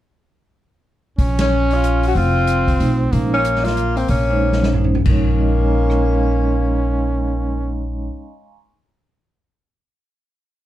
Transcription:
1.18 2.12 A#1 medium
1.18 2.17 C#4 loud
1.18 kick soft
1.18 open hi-hat soft
1.39 1.75 C#4 medium
1.39 snare medium
1.39 ride medium
1.71 2.04 F4 medium
1.71 open hi-hat soft
1.84 closed hi-hat medium
2.03 2.16 F#4 medium
2.03 open hi-hat soft
2.15 2.76 F1 medium
2.15 3.15 C4 medium
2.15 2.97 F4 medium
2.15 kick soft
2.15 open hi-hat soft
2.47 closed hi-hat soft
2.68 kick soft
2.68 open hi-hat soft
2.80 3.10 B1 medium
2.80 2.98 A3 medium
2.80 2.98 D#4 medium
2.80 2.98 F4 medium
2.80 2.98 C5 medium
2.80 open hi-hat soft
3.12 4.06 A#1 medium
3.12 3.31 G#3 medium
3.12 4.94 A#3 medium
3.12 3.30 C#4 soft
3.12 3.31 D#4 medium
3.12 3.31 C5 medium
3.12 kick soft
3.12 open hi-hat soft
3.33 3.66 C#4 medium
3.45 closed hi-hat medium
3.56 snare soft
3.64 3.98 F4 loud
3.64 snare soft
3.64 open hi-hat soft
3.77 closed hi-hat soft
3.97 4.09 C4 medium
3.97 open hi-hat soft
4.08 5.02 A#1 medium
4.08 4.90 C#4 medium
4.08 kick soft
4.08 open hi-hat soft
4.30 4.72 G#3 medium
4.30 4.72 C#4 medium
4.30 4.72 D#4 medium
4.30 4.72 C5 medium
4.52 snare soft
4.63 snare medium
4.74 4.92 G#3 soft
4.74 4.92 C#4 soft
4.74 4.93 D#4 soft
4.74 4.93 C5 medium
4.74 floor tom medium
4.84 floor tom medium
4.95 floor tom medium
5.05 8.08 A#1 medium
5.05 8.11 G#3 medium
5.05 7.77 A#3 medium
5.05 8.13 C#4 medium
5.05 7.77 C#4 medium
5.05 8.14 D#4 medium
5.05 8.15 C#5 medium
5.05 kick soft
5.05 crash medium
5.40 8.42 D#5 soft
5.48 8.50 F5 soft
5.56 8.55 G#5 soft
5.66 8.60 A#5 soft
5.75 8.64 C6 soft
5.86 8.70 C#6 soft
5.86 cross-stick medium

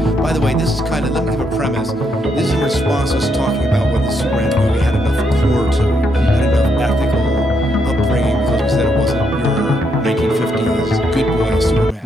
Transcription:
0.00 2.23 A1 medium
0.00 2.21 B2 medium
0.00 2.21 A3 medium
0.00 2.21 E4 medium
0.05 0.14 A2 medium
0.18 0.29 E2 loud
0.30 0.39 A2 medium
0.42 0.51 A2 loud
0.54 0.63 E2 medium
0.67 0.75 A2 medium
0.79 0.90 E3 medium
0.91 1.00 A2 medium
1.03 1.15 E2 loud
1.15 1.24 A2 medium
1.27 1.36 A2 loud
1.40 1.48 E2 medium
1.52 1.61 A2 medium
1.64 1.73 A2 medium
1.76 1.85 A2 loud
1.89 1.97 A2 medium
2.01 2.09 C#3 medium
2.13 2.18 A2 medium
2.25 2.34 C#2 loud
2.25 10.03 C#2 medium
2.25 10.02 C#3 medium
2.25 10.02 B3 medium
2.25 11.90 E4 medium
2.25 2.50 G#4 medium
2.37 2.46 G#2 medium
2.49 2.58 C#2 medium
2.49 2.73 A4 medium
2.62 2.73 G#3 medium
2.74 2.83 C#2 medium
2.74 3.24 B4 medium
2.86 2.98 G#2 loud
2.98 3.07 C#2 medium
3.10 3.19 C#2 loud
3.23 3.31 G#2 medium
3.23 4.16 D#5 loud
3.35 3.44 C#2 medium
3.47 3.59 G#3 medium
3.59 3.68 C#2 medium
3.71 3.83 G#2 medium
3.84 3.92 C#2 medium
3.96 4.04 C#2 loud
4.08 4.17 G#2 medium
4.20 4.29 C#2 medium
4.20 4.69 C#5 medium
4.33 4.44 G#3 medium
4.45 4.53 C#2 medium
4.57 4.68 G#2 loud
4.69 4.78 C#2 medium
4.69 5.19 B4 medium
4.81 4.90 C#2 loud
4.94 5.02 G#2 medium
5.06 5.15 C#2 medium
5.18 5.30 G#3 medium
5.18 5.87 G#4 medium
5.30 5.39 C#2 medium
5.43 5.54 G#2 loud
5.55 5.63 C#2 medium
5.67 5.75 C#2 loud
5.79 5.88 G#2 medium
5.91 6.00 C#2 medium
6.03 6.15 G#3 medium
6.16 6.24 C#2 medium
6.16 6.40 B4 medium
6.28 6.39 G#2 loud
6.40 6.49 C#2 medium
6.40 6.65 C#5 medium
6.52 6.61 C#2 loud
6.64 6.73 G#2 medium
6.64 7.10 D#5 loud
6.77 6.85 C#2 medium
6.89 7.00 G#3 medium
7.01 7.10 C#2 medium
7.13 7.25 G#2 loud
7.13 8.14 E5 loud
7.25 7.34 C#2 medium
7.37 7.46 C#2 loud
7.50 7.58 G#2 medium
7.62 7.71 C#2 medium
7.74 7.86 G#3 medium
7.86 7.95 C#2 medium
7.98 8.10 G#2 loud
8.11 8.19 C#2 medium
8.11 8.59 D#5 medium
8.23 8.31 C#2 loud
8.35 8.44 G#2 medium
8.47 8.56 C#2 medium
8.59 8.71 G#3 medium
8.59 9.10 C#5 medium
8.71 8.80 C#2 medium
8.84 8.95 G#2 loud
8.96 9.04 C#2 medium
9.08 9.17 C#2 loud
9.08 9.77 B4 medium
9.20 9.29 G#2 medium
9.32 9.38 E3 medium
9.45 9.53 C#3 loud
9.57 9.66 G#3 medium
9.69 9.78 C#3 medium
9.81 9.87 E2 loud
9.93 10.02 C#2 loud
10.05 11.90 A1 medium
10.05 10.14 A2 loud
10.05 11.90 B2 medium
10.05 11.90 A3 medium
10.05 10.28 A4 medium
10.18 10.26 E2 medium
10.30 10.39 A2 medium
10.30 10.53 G#4 medium
10.42 10.54 E3 medium
10.54 10.63 A2 medium
10.54 11.03 G#4 medium
10.66 10.78 E2 loud
10.79 10.90 E2 medium
10.91 11.00 A2 loud
11.03 11.12 E2 medium
11.03 11.90 A4 medium
11.15 11.24 A2 medium
11.28 11.39 E3 medium
11.40 11.49 A2 medium
11.52 11.63 E2 loud
11.64 11.76 E2 medium
11.76 11.85 A2 loud

